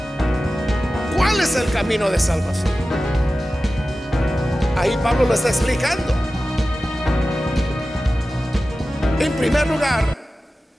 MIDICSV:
0, 0, Header, 1, 7, 480
1, 0, Start_track
1, 0, Tempo, 490597
1, 1156, Time_signature, 4, 2, 24, 8
1, 9921, End_track
2, 0, Start_track
2, 0, Title_t, "String section"
2, 0, Program_c, 0, 48
2, 1163, Note_on_c, 0, 66, 98
2, 1164, Note_on_c, 0, 78, 107
2, 1268, Note_off_c, 0, 66, 0
2, 1268, Note_off_c, 0, 78, 0
2, 1392, Note_on_c, 0, 64, 72
2, 1397, Note_on_c, 0, 76, 83
2, 1501, Note_off_c, 0, 64, 0
2, 1504, Note_off_c, 0, 76, 0
2, 2590, Note_on_c, 0, 68, 94
2, 2598, Note_on_c, 0, 56, 94
2, 2701, Note_off_c, 0, 68, 0
2, 2705, Note_off_c, 0, 56, 0
2, 2731, Note_on_c, 0, 58, 73
2, 2733, Note_on_c, 0, 70, 80
2, 2816, Note_off_c, 0, 58, 0
2, 2817, Note_off_c, 0, 70, 0
2, 2842, Note_on_c, 0, 59, 76
2, 2845, Note_on_c, 0, 71, 78
2, 2948, Note_off_c, 0, 59, 0
2, 2949, Note_off_c, 0, 71, 0
2, 2970, Note_on_c, 0, 68, 99
2, 2972, Note_on_c, 0, 56, 74
2, 3055, Note_off_c, 0, 68, 0
2, 3057, Note_off_c, 0, 56, 0
2, 5003, Note_on_c, 0, 63, 81
2, 5003, Note_on_c, 0, 75, 104
2, 8447, Note_off_c, 0, 63, 0
2, 8447, Note_off_c, 0, 75, 0
2, 8517, Note_on_c, 0, 58, 57
2, 8520, Note_on_c, 0, 70, 61
2, 8597, Note_off_c, 0, 58, 0
2, 8599, Note_off_c, 0, 70, 0
2, 8599, Note_on_c, 0, 59, 65
2, 8602, Note_on_c, 0, 71, 76
2, 8674, Note_on_c, 0, 61, 74
2, 8679, Note_off_c, 0, 59, 0
2, 8679, Note_on_c, 0, 73, 78
2, 8680, Note_off_c, 0, 71, 0
2, 8756, Note_off_c, 0, 61, 0
2, 8758, Note_off_c, 0, 73, 0
2, 8760, Note_on_c, 0, 63, 81
2, 8763, Note_on_c, 0, 75, 90
2, 8839, Note_off_c, 0, 63, 0
2, 8841, Note_off_c, 0, 75, 0
2, 8844, Note_on_c, 0, 64, 86
2, 8846, Note_on_c, 0, 76, 108
2, 9921, Note_off_c, 0, 64, 0
2, 9921, Note_off_c, 0, 76, 0
2, 9921, End_track
3, 0, Start_track
3, 0, Title_t, "French horn section"
3, 0, Program_c, 1, 60
3, 0, Note_on_c, 1, 59, 75
3, 0, Note_on_c, 1, 66, 63
3, 0, Note_on_c, 1, 75, 87
3, 165, Note_off_c, 1, 66, 0
3, 185, Note_off_c, 1, 59, 0
3, 191, Note_on_c, 1, 70, 69
3, 197, Note_on_c, 1, 61, 69
3, 1144, Note_off_c, 1, 70, 0
3, 1147, Note_off_c, 1, 61, 0
3, 1154, Note_on_c, 1, 56, 74
3, 1157, Note_on_c, 1, 66, 73
3, 2798, Note_off_c, 1, 75, 0
3, 2820, Note_off_c, 1, 56, 0
3, 2821, Note_off_c, 1, 66, 0
3, 2836, Note_on_c, 1, 66, 72
3, 2839, Note_on_c, 1, 59, 84
3, 2845, Note_on_c, 1, 75, 89
3, 4025, Note_off_c, 1, 66, 0
3, 4027, Note_off_c, 1, 59, 0
3, 4033, Note_on_c, 1, 61, 70
3, 4038, Note_on_c, 1, 70, 60
3, 4833, Note_off_c, 1, 61, 0
3, 4833, Note_off_c, 1, 70, 0
3, 4833, Note_off_c, 1, 75, 0
3, 4999, Note_on_c, 1, 75, 80
3, 5002, Note_on_c, 1, 70, 63
3, 5004, Note_on_c, 1, 47, 81
3, 8801, Note_off_c, 1, 75, 0
3, 8802, Note_off_c, 1, 70, 0
3, 8803, Note_off_c, 1, 47, 0
3, 8822, Note_on_c, 1, 76, 84
3, 8823, Note_on_c, 1, 67, 67
3, 8825, Note_on_c, 1, 61, 78
3, 9921, Note_off_c, 1, 61, 0
3, 9921, Note_off_c, 1, 67, 0
3, 9921, Note_off_c, 1, 76, 0
3, 9921, End_track
4, 0, Start_track
4, 0, Title_t, "Grand piano"
4, 0, Program_c, 2, 0
4, 0, Control_c, 2, 64, 127
4, 0, Note_on_c, 2, 51, 75
4, 0, Note_on_c, 2, 56, 72
4, 0, Note_on_c, 2, 59, 71
4, 0, Note_on_c, 2, 61, 63
4, 0, Note_on_c, 2, 66, 85
4, 163, Note_off_c, 2, 51, 0
4, 165, Note_off_c, 2, 56, 0
4, 169, Note_off_c, 2, 59, 0
4, 173, Note_off_c, 2, 61, 0
4, 178, Note_off_c, 2, 66, 0
4, 184, Note_on_c, 2, 51, 66
4, 188, Note_on_c, 2, 58, 66
4, 196, Note_on_c, 2, 59, 60
4, 206, Note_on_c, 2, 61, 66
4, 210, Control_c, 2, 64, 0
4, 213, Note_on_c, 2, 66, 88
4, 392, Control_c, 2, 64, 127
4, 662, Note_off_c, 2, 58, 0
4, 666, Note_off_c, 2, 59, 0
4, 672, Note_off_c, 2, 61, 0
4, 675, Note_off_c, 2, 66, 0
4, 687, Note_on_c, 2, 68, 66
4, 691, Note_on_c, 2, 59, 55
4, 910, Note_off_c, 2, 68, 0
4, 912, Note_off_c, 2, 59, 0
4, 922, Note_on_c, 2, 66, 66
4, 931, Note_on_c, 2, 58, 55
4, 1131, Note_off_c, 2, 51, 0
4, 1157, Note_on_c, 2, 52, 72
4, 1167, Note_on_c, 2, 56, 66
4, 1170, Control_c, 2, 64, 0
4, 1172, Note_off_c, 2, 66, 0
4, 1172, Note_on_c, 2, 59, 64
4, 1178, Note_on_c, 2, 63, 62
4, 1187, Note_on_c, 2, 66, 74
4, 1342, Control_c, 2, 64, 127
4, 1380, Note_off_c, 2, 58, 0
4, 2804, Note_off_c, 2, 52, 0
4, 2809, Note_off_c, 2, 56, 0
4, 2812, Note_off_c, 2, 59, 0
4, 2814, Note_off_c, 2, 63, 0
4, 2819, Note_off_c, 2, 66, 0
4, 2838, Note_on_c, 2, 51, 77
4, 2848, Control_c, 2, 64, 0
4, 2849, Note_on_c, 2, 56, 68
4, 2849, Note_on_c, 2, 59, 68
4, 2859, Note_on_c, 2, 61, 73
4, 2871, Note_on_c, 2, 66, 91
4, 3007, Control_c, 2, 64, 127
4, 4014, Note_off_c, 2, 51, 0
4, 4020, Note_off_c, 2, 56, 0
4, 4020, Note_off_c, 2, 59, 0
4, 4025, Note_off_c, 2, 61, 0
4, 4031, Note_off_c, 2, 66, 0
4, 4031, Note_on_c, 2, 51, 74
4, 4037, Note_on_c, 2, 58, 69
4, 4045, Note_on_c, 2, 59, 68
4, 4050, Control_c, 2, 64, 0
4, 4053, Note_on_c, 2, 61, 68
4, 4061, Note_on_c, 2, 64, 68
4, 4114, Note_off_c, 2, 64, 0
4, 4120, Note_on_c, 2, 66, 80
4, 4226, Control_c, 2, 64, 127
4, 4508, Note_off_c, 2, 58, 0
4, 4512, Note_off_c, 2, 59, 0
4, 4516, Note_off_c, 2, 61, 0
4, 4523, Note_on_c, 2, 68, 63
4, 4529, Note_on_c, 2, 59, 61
4, 4550, Note_off_c, 2, 66, 0
4, 4749, Note_off_c, 2, 68, 0
4, 4752, Note_off_c, 2, 59, 0
4, 4759, Note_on_c, 2, 70, 64
4, 4765, Note_on_c, 2, 61, 63
4, 4975, Note_off_c, 2, 51, 0
4, 4993, Note_on_c, 2, 51, 80
4, 4994, Note_on_c, 2, 58, 63
4, 4998, Note_off_c, 2, 61, 0
4, 5005, Note_on_c, 2, 59, 73
4, 5010, Control_c, 2, 64, 0
4, 5013, Note_on_c, 2, 61, 71
4, 5020, Note_on_c, 2, 66, 83
4, 5180, Control_c, 2, 64, 127
4, 5215, Note_off_c, 2, 70, 0
4, 6877, Note_off_c, 2, 51, 0
4, 6878, Note_off_c, 2, 58, 0
4, 6883, Note_off_c, 2, 59, 0
4, 6887, Note_off_c, 2, 61, 0
4, 6891, Note_off_c, 2, 66, 0
4, 6903, Note_on_c, 2, 51, 79
4, 6910, Note_on_c, 2, 58, 67
4, 6917, Note_on_c, 2, 59, 68
4, 6920, Note_on_c, 2, 61, 71
4, 6931, Note_on_c, 2, 66, 83
4, 8792, Note_off_c, 2, 51, 0
4, 8796, Note_off_c, 2, 58, 0
4, 8800, Note_off_c, 2, 59, 0
4, 8801, Note_off_c, 2, 61, 0
4, 8807, Note_off_c, 2, 66, 0
4, 8828, Note_on_c, 2, 51, 76
4, 8832, Note_on_c, 2, 55, 71
4, 8838, Note_on_c, 2, 58, 69
4, 8842, Note_on_c, 2, 61, 72
4, 8849, Control_c, 2, 64, 0
4, 8853, Note_on_c, 2, 64, 76
4, 9008, Control_c, 2, 64, 127
4, 9921, Note_off_c, 2, 51, 0
4, 9921, Note_off_c, 2, 55, 0
4, 9921, Note_off_c, 2, 58, 0
4, 9921, Note_off_c, 2, 61, 0
4, 9921, Note_off_c, 2, 64, 0
4, 9921, End_track
5, 0, Start_track
5, 0, Title_t, "Slap bass"
5, 0, Program_c, 3, 36
5, 0, Note_on_c, 3, 49, 89
5, 161, Note_off_c, 3, 49, 0
5, 192, Note_on_c, 3, 35, 94
5, 396, Note_off_c, 3, 35, 0
5, 436, Note_on_c, 3, 37, 98
5, 638, Note_off_c, 3, 37, 0
5, 814, Note_on_c, 3, 35, 80
5, 902, Note_off_c, 3, 35, 0
5, 917, Note_on_c, 3, 37, 93
5, 1030, Note_off_c, 3, 37, 0
5, 1056, Note_on_c, 3, 39, 84
5, 1143, Note_off_c, 3, 39, 0
5, 1156, Note_on_c, 3, 40, 99
5, 1359, Note_off_c, 3, 40, 0
5, 1540, Note_on_c, 3, 40, 93
5, 1625, Note_off_c, 3, 40, 0
5, 1781, Note_on_c, 3, 40, 91
5, 1866, Note_off_c, 3, 40, 0
5, 1888, Note_on_c, 3, 52, 91
5, 2086, Note_off_c, 3, 52, 0
5, 2125, Note_on_c, 3, 40, 90
5, 2364, Note_off_c, 3, 40, 0
5, 2364, Note_on_c, 3, 42, 93
5, 2564, Note_off_c, 3, 42, 0
5, 2731, Note_on_c, 3, 40, 98
5, 2820, Note_off_c, 3, 40, 0
5, 2836, Note_on_c, 3, 37, 93
5, 2950, Note_off_c, 3, 37, 0
5, 2970, Note_on_c, 3, 35, 83
5, 3060, Note_off_c, 3, 35, 0
5, 3079, Note_on_c, 3, 37, 103
5, 3281, Note_off_c, 3, 37, 0
5, 3450, Note_on_c, 3, 37, 83
5, 3540, Note_off_c, 3, 37, 0
5, 3692, Note_on_c, 3, 37, 111
5, 3797, Note_on_c, 3, 49, 96
5, 3812, Note_off_c, 3, 37, 0
5, 4000, Note_off_c, 3, 49, 0
5, 4041, Note_on_c, 3, 35, 92
5, 4170, Note_off_c, 3, 35, 0
5, 4170, Note_on_c, 3, 37, 102
5, 4260, Note_off_c, 3, 37, 0
5, 4279, Note_on_c, 3, 35, 100
5, 4392, Note_off_c, 3, 35, 0
5, 4415, Note_on_c, 3, 34, 100
5, 4503, Note_off_c, 3, 34, 0
5, 4653, Note_on_c, 3, 30, 94
5, 4758, Note_off_c, 3, 30, 0
5, 4758, Note_on_c, 3, 32, 92
5, 4871, Note_off_c, 3, 32, 0
5, 4890, Note_on_c, 3, 34, 91
5, 4980, Note_off_c, 3, 34, 0
5, 5003, Note_on_c, 3, 35, 97
5, 5203, Note_off_c, 3, 35, 0
5, 5371, Note_on_c, 3, 35, 86
5, 5461, Note_off_c, 3, 35, 0
5, 5608, Note_on_c, 3, 47, 89
5, 5699, Note_off_c, 3, 47, 0
5, 5854, Note_on_c, 3, 35, 77
5, 5943, Note_off_c, 3, 35, 0
5, 5963, Note_on_c, 3, 34, 81
5, 6164, Note_off_c, 3, 34, 0
5, 6199, Note_on_c, 3, 35, 88
5, 6401, Note_off_c, 3, 35, 0
5, 6683, Note_on_c, 3, 34, 82
5, 6883, Note_off_c, 3, 34, 0
5, 6926, Note_on_c, 3, 35, 104
5, 7125, Note_off_c, 3, 35, 0
5, 7298, Note_on_c, 3, 35, 96
5, 7385, Note_off_c, 3, 35, 0
5, 7533, Note_on_c, 3, 47, 101
5, 7622, Note_off_c, 3, 47, 0
5, 7773, Note_on_c, 3, 35, 80
5, 7862, Note_off_c, 3, 35, 0
5, 7888, Note_on_c, 3, 34, 80
5, 8127, Note_off_c, 3, 34, 0
5, 8127, Note_on_c, 3, 35, 100
5, 8326, Note_off_c, 3, 35, 0
5, 8608, Note_on_c, 3, 37, 90
5, 8806, Note_off_c, 3, 37, 0
5, 8835, Note_on_c, 3, 39, 111
5, 9039, Note_off_c, 3, 39, 0
5, 9213, Note_on_c, 3, 39, 88
5, 9302, Note_off_c, 3, 39, 0
5, 9446, Note_on_c, 3, 51, 90
5, 9538, Note_off_c, 3, 51, 0
5, 9691, Note_on_c, 3, 39, 86
5, 9781, Note_off_c, 3, 39, 0
5, 9795, Note_on_c, 3, 37, 104
5, 9921, Note_off_c, 3, 37, 0
5, 9921, End_track
6, 0, Start_track
6, 0, Title_t, "Muted slap bass strokes"
6, 7407, Note_on_c, 9, 29, 45
6, 7504, Note_off_c, 9, 29, 0
6, 9921, End_track
7, 0, Start_track
7, 0, Title_t, "Drums"
7, 88, Note_on_c, 9, 42, 50
7, 186, Note_off_c, 9, 42, 0
7, 190, Note_on_c, 9, 42, 60
7, 193, Note_on_c, 9, 36, 113
7, 288, Note_off_c, 9, 42, 0
7, 290, Note_off_c, 9, 36, 0
7, 334, Note_on_c, 9, 42, 52
7, 429, Note_on_c, 9, 46, 55
7, 432, Note_off_c, 9, 42, 0
7, 527, Note_off_c, 9, 46, 0
7, 572, Note_on_c, 9, 42, 51
7, 670, Note_off_c, 9, 42, 0
7, 670, Note_on_c, 9, 38, 104
7, 671, Note_on_c, 9, 36, 104
7, 767, Note_off_c, 9, 38, 0
7, 769, Note_off_c, 9, 36, 0
7, 816, Note_on_c, 9, 42, 55
7, 913, Note_off_c, 9, 42, 0
7, 918, Note_on_c, 9, 46, 80
7, 1016, Note_off_c, 9, 46, 0
7, 1054, Note_on_c, 9, 42, 54
7, 1151, Note_off_c, 9, 42, 0
7, 1151, Note_on_c, 9, 42, 58
7, 1154, Note_on_c, 9, 36, 109
7, 1155, Note_on_c, 9, 54, 61
7, 1249, Note_off_c, 9, 42, 0
7, 1252, Note_off_c, 9, 36, 0
7, 1253, Note_off_c, 9, 54, 0
7, 1287, Note_on_c, 9, 42, 48
7, 1295, Note_on_c, 9, 54, 40
7, 1385, Note_off_c, 9, 42, 0
7, 1387, Note_on_c, 9, 46, 61
7, 1393, Note_off_c, 9, 54, 0
7, 1396, Note_on_c, 9, 54, 47
7, 1485, Note_off_c, 9, 46, 0
7, 1494, Note_off_c, 9, 54, 0
7, 1538, Note_on_c, 9, 42, 47
7, 1636, Note_off_c, 9, 42, 0
7, 1637, Note_on_c, 9, 54, 79
7, 1640, Note_on_c, 9, 36, 102
7, 1642, Note_on_c, 9, 38, 120
7, 1735, Note_off_c, 9, 54, 0
7, 1738, Note_off_c, 9, 36, 0
7, 1740, Note_off_c, 9, 38, 0
7, 1771, Note_on_c, 9, 42, 52
7, 1869, Note_off_c, 9, 42, 0
7, 1873, Note_on_c, 9, 46, 65
7, 1874, Note_on_c, 9, 54, 62
7, 1971, Note_off_c, 9, 46, 0
7, 1972, Note_off_c, 9, 54, 0
7, 2012, Note_on_c, 9, 54, 37
7, 2017, Note_on_c, 9, 42, 50
7, 2110, Note_off_c, 9, 54, 0
7, 2115, Note_off_c, 9, 42, 0
7, 2121, Note_on_c, 9, 36, 121
7, 2123, Note_on_c, 9, 54, 67
7, 2125, Note_on_c, 9, 42, 60
7, 2219, Note_off_c, 9, 36, 0
7, 2220, Note_off_c, 9, 54, 0
7, 2223, Note_off_c, 9, 42, 0
7, 2261, Note_on_c, 9, 42, 55
7, 2355, Note_on_c, 9, 46, 59
7, 2359, Note_off_c, 9, 42, 0
7, 2365, Note_on_c, 9, 54, 45
7, 2453, Note_off_c, 9, 46, 0
7, 2463, Note_off_c, 9, 54, 0
7, 2502, Note_on_c, 9, 42, 55
7, 2504, Note_on_c, 9, 54, 31
7, 2598, Note_on_c, 9, 36, 107
7, 2600, Note_off_c, 9, 42, 0
7, 2600, Note_on_c, 9, 38, 114
7, 2601, Note_off_c, 9, 54, 0
7, 2601, Note_on_c, 9, 54, 88
7, 2696, Note_off_c, 9, 36, 0
7, 2698, Note_off_c, 9, 38, 0
7, 2699, Note_off_c, 9, 54, 0
7, 2744, Note_on_c, 9, 42, 57
7, 2840, Note_on_c, 9, 46, 84
7, 2842, Note_off_c, 9, 42, 0
7, 2855, Note_on_c, 9, 54, 63
7, 2938, Note_off_c, 9, 46, 0
7, 2953, Note_off_c, 9, 54, 0
7, 2974, Note_on_c, 9, 42, 51
7, 3072, Note_off_c, 9, 42, 0
7, 3079, Note_on_c, 9, 36, 116
7, 3079, Note_on_c, 9, 42, 51
7, 3081, Note_on_c, 9, 54, 61
7, 3177, Note_off_c, 9, 36, 0
7, 3177, Note_off_c, 9, 42, 0
7, 3179, Note_off_c, 9, 54, 0
7, 3216, Note_on_c, 9, 42, 49
7, 3314, Note_off_c, 9, 42, 0
7, 3314, Note_on_c, 9, 46, 56
7, 3325, Note_on_c, 9, 54, 51
7, 3411, Note_off_c, 9, 46, 0
7, 3423, Note_off_c, 9, 54, 0
7, 3466, Note_on_c, 9, 42, 54
7, 3561, Note_on_c, 9, 36, 104
7, 3561, Note_on_c, 9, 38, 118
7, 3563, Note_on_c, 9, 54, 88
7, 3564, Note_off_c, 9, 42, 0
7, 3659, Note_off_c, 9, 36, 0
7, 3659, Note_off_c, 9, 38, 0
7, 3661, Note_off_c, 9, 54, 0
7, 3686, Note_on_c, 9, 42, 56
7, 3784, Note_off_c, 9, 42, 0
7, 3797, Note_on_c, 9, 46, 68
7, 3797, Note_on_c, 9, 54, 64
7, 3894, Note_off_c, 9, 46, 0
7, 3895, Note_off_c, 9, 54, 0
7, 3933, Note_on_c, 9, 54, 37
7, 3937, Note_on_c, 9, 42, 44
7, 4031, Note_off_c, 9, 54, 0
7, 4035, Note_off_c, 9, 42, 0
7, 4041, Note_on_c, 9, 36, 112
7, 4044, Note_on_c, 9, 54, 60
7, 4046, Note_on_c, 9, 42, 61
7, 4139, Note_off_c, 9, 36, 0
7, 4142, Note_off_c, 9, 54, 0
7, 4144, Note_off_c, 9, 42, 0
7, 4183, Note_on_c, 9, 42, 60
7, 4278, Note_on_c, 9, 54, 52
7, 4280, Note_on_c, 9, 46, 61
7, 4281, Note_off_c, 9, 42, 0
7, 4376, Note_off_c, 9, 54, 0
7, 4378, Note_off_c, 9, 46, 0
7, 4413, Note_on_c, 9, 54, 36
7, 4425, Note_on_c, 9, 42, 55
7, 4504, Note_off_c, 9, 54, 0
7, 4504, Note_on_c, 9, 54, 83
7, 4520, Note_on_c, 9, 36, 119
7, 4521, Note_on_c, 9, 38, 107
7, 4523, Note_off_c, 9, 42, 0
7, 4602, Note_off_c, 9, 54, 0
7, 4618, Note_off_c, 9, 36, 0
7, 4619, Note_off_c, 9, 38, 0
7, 4668, Note_on_c, 9, 42, 54
7, 4761, Note_on_c, 9, 54, 59
7, 4766, Note_off_c, 9, 42, 0
7, 4768, Note_on_c, 9, 46, 76
7, 4859, Note_off_c, 9, 54, 0
7, 4866, Note_off_c, 9, 46, 0
7, 4896, Note_on_c, 9, 54, 29
7, 4900, Note_on_c, 9, 42, 46
7, 4994, Note_off_c, 9, 54, 0
7, 4998, Note_off_c, 9, 42, 0
7, 4998, Note_on_c, 9, 54, 56
7, 5001, Note_on_c, 9, 36, 107
7, 5001, Note_on_c, 9, 49, 82
7, 5096, Note_off_c, 9, 54, 0
7, 5099, Note_off_c, 9, 36, 0
7, 5099, Note_off_c, 9, 49, 0
7, 5134, Note_on_c, 9, 54, 34
7, 5138, Note_on_c, 9, 42, 50
7, 5232, Note_off_c, 9, 54, 0
7, 5236, Note_off_c, 9, 42, 0
7, 5236, Note_on_c, 9, 54, 53
7, 5239, Note_on_c, 9, 46, 61
7, 5334, Note_off_c, 9, 54, 0
7, 5337, Note_off_c, 9, 46, 0
7, 5392, Note_on_c, 9, 42, 52
7, 5480, Note_on_c, 9, 54, 98
7, 5486, Note_on_c, 9, 36, 114
7, 5490, Note_off_c, 9, 42, 0
7, 5492, Note_on_c, 9, 38, 109
7, 5578, Note_off_c, 9, 54, 0
7, 5584, Note_off_c, 9, 36, 0
7, 5590, Note_off_c, 9, 38, 0
7, 5614, Note_on_c, 9, 42, 58
7, 5712, Note_off_c, 9, 42, 0
7, 5714, Note_on_c, 9, 54, 61
7, 5729, Note_on_c, 9, 46, 76
7, 5811, Note_off_c, 9, 54, 0
7, 5826, Note_off_c, 9, 46, 0
7, 5862, Note_on_c, 9, 42, 50
7, 5959, Note_on_c, 9, 54, 65
7, 5960, Note_off_c, 9, 42, 0
7, 5963, Note_on_c, 9, 36, 118
7, 5964, Note_on_c, 9, 42, 69
7, 6056, Note_off_c, 9, 54, 0
7, 6061, Note_off_c, 9, 36, 0
7, 6062, Note_off_c, 9, 42, 0
7, 6107, Note_on_c, 9, 42, 59
7, 6198, Note_on_c, 9, 46, 57
7, 6205, Note_off_c, 9, 42, 0
7, 6205, Note_on_c, 9, 54, 51
7, 6296, Note_off_c, 9, 46, 0
7, 6303, Note_off_c, 9, 54, 0
7, 6344, Note_on_c, 9, 54, 36
7, 6345, Note_on_c, 9, 42, 50
7, 6434, Note_off_c, 9, 54, 0
7, 6434, Note_on_c, 9, 54, 90
7, 6441, Note_on_c, 9, 36, 114
7, 6443, Note_off_c, 9, 42, 0
7, 6446, Note_on_c, 9, 38, 109
7, 6532, Note_off_c, 9, 54, 0
7, 6539, Note_off_c, 9, 36, 0
7, 6544, Note_off_c, 9, 38, 0
7, 6592, Note_on_c, 9, 42, 63
7, 6684, Note_on_c, 9, 54, 59
7, 6690, Note_off_c, 9, 42, 0
7, 6694, Note_on_c, 9, 46, 76
7, 6782, Note_off_c, 9, 54, 0
7, 6792, Note_off_c, 9, 46, 0
7, 6813, Note_on_c, 9, 54, 31
7, 6824, Note_on_c, 9, 42, 56
7, 6910, Note_off_c, 9, 54, 0
7, 6911, Note_on_c, 9, 54, 55
7, 6922, Note_off_c, 9, 42, 0
7, 6923, Note_on_c, 9, 36, 120
7, 6928, Note_on_c, 9, 42, 61
7, 7009, Note_off_c, 9, 54, 0
7, 7021, Note_off_c, 9, 36, 0
7, 7026, Note_off_c, 9, 42, 0
7, 7059, Note_on_c, 9, 42, 52
7, 7148, Note_on_c, 9, 54, 50
7, 7157, Note_off_c, 9, 42, 0
7, 7159, Note_on_c, 9, 46, 60
7, 7246, Note_off_c, 9, 54, 0
7, 7257, Note_off_c, 9, 46, 0
7, 7311, Note_on_c, 9, 42, 53
7, 7394, Note_on_c, 9, 54, 95
7, 7406, Note_on_c, 9, 36, 104
7, 7409, Note_off_c, 9, 42, 0
7, 7412, Note_on_c, 9, 38, 115
7, 7492, Note_off_c, 9, 54, 0
7, 7503, Note_off_c, 9, 36, 0
7, 7510, Note_off_c, 9, 38, 0
7, 7543, Note_on_c, 9, 42, 52
7, 7624, Note_on_c, 9, 54, 58
7, 7641, Note_off_c, 9, 42, 0
7, 7649, Note_on_c, 9, 46, 75
7, 7722, Note_off_c, 9, 54, 0
7, 7747, Note_off_c, 9, 46, 0
7, 7762, Note_on_c, 9, 54, 35
7, 7791, Note_on_c, 9, 42, 50
7, 7859, Note_off_c, 9, 54, 0
7, 7873, Note_on_c, 9, 54, 62
7, 7884, Note_on_c, 9, 36, 122
7, 7889, Note_off_c, 9, 42, 0
7, 7897, Note_on_c, 9, 42, 65
7, 7971, Note_off_c, 9, 54, 0
7, 7982, Note_off_c, 9, 36, 0
7, 7995, Note_off_c, 9, 42, 0
7, 8029, Note_on_c, 9, 42, 60
7, 8111, Note_on_c, 9, 54, 53
7, 8122, Note_on_c, 9, 46, 62
7, 8127, Note_off_c, 9, 42, 0
7, 8209, Note_off_c, 9, 54, 0
7, 8220, Note_off_c, 9, 46, 0
7, 8249, Note_on_c, 9, 54, 35
7, 8267, Note_on_c, 9, 42, 52
7, 8346, Note_off_c, 9, 54, 0
7, 8346, Note_on_c, 9, 54, 98
7, 8359, Note_on_c, 9, 36, 104
7, 8364, Note_off_c, 9, 42, 0
7, 8364, Note_on_c, 9, 38, 113
7, 8444, Note_off_c, 9, 54, 0
7, 8457, Note_off_c, 9, 36, 0
7, 8462, Note_off_c, 9, 38, 0
7, 8509, Note_on_c, 9, 42, 57
7, 8598, Note_on_c, 9, 54, 67
7, 8607, Note_off_c, 9, 42, 0
7, 8608, Note_on_c, 9, 46, 75
7, 8696, Note_off_c, 9, 54, 0
7, 8706, Note_off_c, 9, 46, 0
7, 8737, Note_on_c, 9, 42, 57
7, 8831, Note_on_c, 9, 54, 60
7, 8833, Note_off_c, 9, 42, 0
7, 8833, Note_on_c, 9, 42, 54
7, 8836, Note_on_c, 9, 36, 105
7, 8929, Note_off_c, 9, 54, 0
7, 8931, Note_off_c, 9, 42, 0
7, 8933, Note_off_c, 9, 36, 0
7, 8976, Note_on_c, 9, 42, 54
7, 9061, Note_on_c, 9, 54, 48
7, 9071, Note_on_c, 9, 46, 59
7, 9074, Note_off_c, 9, 42, 0
7, 9159, Note_off_c, 9, 54, 0
7, 9169, Note_off_c, 9, 46, 0
7, 9224, Note_on_c, 9, 42, 50
7, 9311, Note_on_c, 9, 54, 99
7, 9318, Note_on_c, 9, 38, 121
7, 9319, Note_on_c, 9, 36, 108
7, 9322, Note_off_c, 9, 42, 0
7, 9409, Note_off_c, 9, 54, 0
7, 9416, Note_off_c, 9, 38, 0
7, 9417, Note_off_c, 9, 36, 0
7, 9452, Note_on_c, 9, 42, 58
7, 9549, Note_on_c, 9, 54, 63
7, 9550, Note_off_c, 9, 42, 0
7, 9554, Note_on_c, 9, 46, 82
7, 9647, Note_off_c, 9, 54, 0
7, 9652, Note_off_c, 9, 46, 0
7, 9678, Note_on_c, 9, 54, 34
7, 9692, Note_on_c, 9, 42, 50
7, 9776, Note_off_c, 9, 54, 0
7, 9782, Note_on_c, 9, 54, 67
7, 9790, Note_off_c, 9, 42, 0
7, 9793, Note_on_c, 9, 36, 114
7, 9796, Note_on_c, 9, 42, 61
7, 9879, Note_off_c, 9, 54, 0
7, 9891, Note_off_c, 9, 36, 0
7, 9894, Note_off_c, 9, 42, 0
7, 9921, End_track
0, 0, End_of_file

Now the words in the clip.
¿cuál es el camino de salvación? Ahí Pablo lo está explicando. En primer lugar,